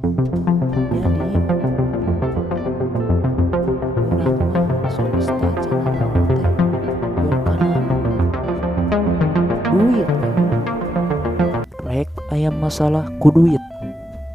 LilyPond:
\new Staff \with { instrumentName = "Synth arpeggio sound" } { \clef bass \time 4/4 \key bes \mixolydian \tempo 4 = 103 f,16 c16 f,16 f16 c16 c16 bes,16 f,16 c16 f,16 f16 c16 c16 bes,16 f,16 c16 | f,16 f16 c16 c16 bes,16 f,16 c16 f,16 f16 c16 c16 bes,16 f,16 c16 f,16 f16 | c16 c16 bes,16 f,16 c16 f,16 f16 c16 c16 bes,16 f,16 c16 f,16 f16 c16 c16 | bes,16 f,16 c16 f,16 f16 c16 c16 bes,16 f,16 c16 f16 f16 f,16 aes16 f,16 ees16 |
f16 bes,16 bes16 f16 f16 d16 bes,16 f16 bes,16 bes16 f16 f16 d16 bes,16 f16 bes,16 | }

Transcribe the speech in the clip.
jadi orang mah sok cana naon teh jual kana duit weh hula rek ayam masalah ku duit.